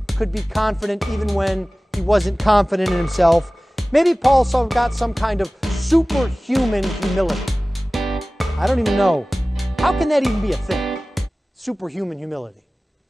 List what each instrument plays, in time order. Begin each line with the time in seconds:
0.09 sub bass G1, kick, closed hi-hat
0.37 closed hi-hat
0.55 sub bass G1, kick, closed hi-hat
0.82 closed hi-hat
1.01 sub bass D2, kick, cross-stick, closed hi-hat
1.28 closed hi-hat
1.47 kick, closed hi-hat
1.94 sub bass B1, kick, closed hi-hat
2.20 closed hi-hat
2.40 sub bass A1, kick, closed hi-hat
2.86 sub bass G1, kick, cross-stick, closed hi-hat
3.14 closed hi-hat
3.32 kick, closed hi-hat
3.78 kick, closed hi-hat
4.06 closed hi-hat
4.24 sub bass B1, kick, cross-stick, closed hi-hat
4.52 closed hi-hat
4.71 sub bass A1, kick, cross-stick, closed hi-hat
4.98 closed hi-hat
5.17 sub bass A1, kick, closed hi-hat
5.45 closed hi-hat
5.63 sub bass B1, kick, snare, closed hi-hat
5.90 closed hi-hat
6.10 sub bass B1, snare, closed hi-hat
6.55 sub bass F#1, kick, snare, closed hi-hat
6.83 snare, closed hi-hat
7.02 sub bass F#1, snare, closed hi-hat
7.29 snare, closed hi-hat
7.48 sub bass G1, kick, closed hi-hat
7.75 closed hi-hat
7.94 sub bass G1, clean electric guitar B3 D4 G4, kick, closed hi-hat
8.21 closed hi-hat
8.40 sub bass D2, kick, cross-stick, closed hi-hat
8.67 closed hi-hat
8.86 clean electric guitar B3 D4 G4, kick, closed hi-hat
9.14 muted clean electric guitar stroke
9.32 sub bass B1, kick, closed hi-hat
9.59 closed hi-hat
9.79 sub bass A1, clean electric guitar B3 D4 G4, kick, closed hi-hat
10.25 sub bass G1, kick, cross-stick, closed hi-hat
10.52 closed hi-hat
10.71 clean electric guitar B3 D4 G4, kick, closed hi-hat
11.17 kick, closed hi-hat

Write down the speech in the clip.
could be confident even when he wasn't confident in himself. Maybe Paul got some kind of superhuman humility. I don't even know. How can that even be a thing? Superhuman humility.